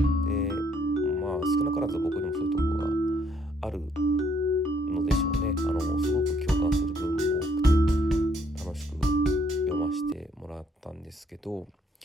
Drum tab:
HH |-----------|-----------|xxxxxxxxxxx|xxxxxxxxx--|
BD |-----------|-----------|oo----oo---|ooo---oo---|